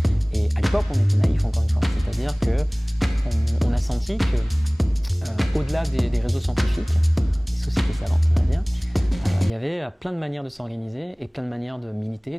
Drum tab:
HH |x-o-x-o-x-o-x-o-|x-o-x-o-x-o-x-o-|x-o-x-o-x-o-x-o-|x-o-x-o-x-o-x-o-|
SH |xxxxxxxxxxxxxxxx|xxxxxxxxxxxxxxxx|xxxxxxxxxxxxxxxx|xxxxxxxxxxxxxxxx|
CP |----x-------x---|----x-------x---|----x-------x---|----x-----------|
SD |----o-------o---|----o-------o---|----o-------o---|----o-------oooo|
BD |o---o---o---o---|o---o---o---o---|o---o---o---o---|o---o---o---o---|